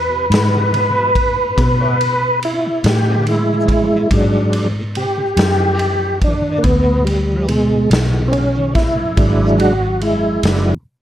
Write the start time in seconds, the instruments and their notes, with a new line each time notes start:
Already playing: fingered electric bass E2, tonewheel organ B4
0.30 fingered electric bass G#2, snare, ride
0.74 ride
1.15 kick, ride
1.58 fingered electric bass B2, kick, ride
2.01 ride
2.43 tonewheel organ E4, ride
2.84 fingered electric bass A2, tonewheel organ G4, snare, ride
3.27 tonewheel organ G#3 E4, ride
3.68 kick, ride
4.11 fingered electric bass G#2, tonewheel organ F#3 G#3 D4, kick, ride
4.53 ride
4.95 tonewheel organ G4, ride
5.37 fingered electric bass F#2, snare, ride
5.79 ride
6.22 tonewheel organ D4, kick, ride
6.58 tonewheel organ A#3
6.63 fingered electric bass D2, tonewheel organ B3, kick, ride
7.05 tonewheel organ G3, ride
7.48 tonewheel organ B2 G#3, ride
7.91 fingered electric bass B1, snare, ride
8.28 tonewheel organ C4 C#4
8.33 ride
8.75 tonewheel organ E4, kick, snare, ride
9.16 fingered electric bass G#1, tonewheel organ F#3 G#3 D4, kick, ride
9.60 tonewheel organ F#4, ride
10.01 tonewheel organ G#3 E4, ride
10.43 fingered electric bass F#1, tonewheel organ F#3 G#3 D4, snare, ride